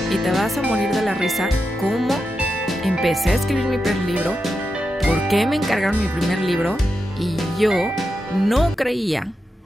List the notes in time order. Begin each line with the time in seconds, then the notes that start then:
Already playing: A1 A2 E3 A3 C4 E4 A4 C5
0.04 E3 C4 E4 A4, tambourine
0.34 A2 E3 A3 C4 E4 A4 C5, snare, closed hi-hat
0.49 C4 E4 A4, tambourine
0.64 E3 C4 E4 A4 G5, tambourine
0.78 C4 E4 A4
0.92 A3 C4 E4 C5, snare, closed hi-hat
1.08 C4 E4 A4, tambourine
1.21 E3 A3 C4 E4 A4 C5 F5
1.51 A1 A2 E3 A3 C4 E4 A4 C5, kick, closed hi-hat, tambourine
1.80 E3 C4 E4 A4, tambourine
2.10 A2 E3 A3 C4 E4 A4 C5, snare, closed hi-hat
2.25 C4 E4 A4, tambourine
2.38 E2 E3 A3 C4 E4 A4 C5 A5, tambourine
2.53 C4 E4 A4
2.68 A3 C4 E4 C5, snare, closed hi-hat
2.83 C4 E4 A4, tambourine
2.96 E3 C4 E4 A4 C5 G5
3.00 A3
3.25 G1 G2 D3 G3 B3 D4 G4 B4, kick, closed hi-hat, tambourine
3.54 G3 B3 D4 G4, tambourine
3.83 G2 D3 G3 B3 D4 G4, snare, closed hi-hat
3.88 B4
3.99 G3 B3 D4 G4, tambourine
4.14 G3 B3 D4 G4 B4 E5, tambourine
4.29 G3 B3 D4 G4
4.44 G3 D4 G4 B4, snare, closed hi-hat
4.59 G3 B3 D4 G4, tambourine
4.74 G3 B3 D4 G4 B4 D5
5.02 G1 G2 D3 G3 B3 D4 G4 G5, kick, closed hi-hat, tambourine
5.07 B4
5.32 G3 B3 D4 G4
5.61 G2 D3 G3 B3 D4 G4 B4, snare, closed hi-hat, tambourine
5.76 G3 B3 D4 G4
5.92 D2 G3 B3 D4 G4, tambourine
6.07 G3 B3 D4 G4
6.21 G3 D4 G4 B4, snare, closed hi-hat, tambourine
6.36 G3 B3 D4 G4, tambourine
6.50 G3 B3 D4 G4 B4
6.66 tambourine
6.79 G1 G2 G3 D4 G4 B4, kick, ride
7.11 D3
7.38 G3 B3 D4 G4 B4, snare, ride
7.70 G4 G5
7.97 G3 D4 G4 B4, snare, ride
8.27 G3 D4 G4 B4
8.56 G1 G2 G3 D4 G4 B4, kick, ride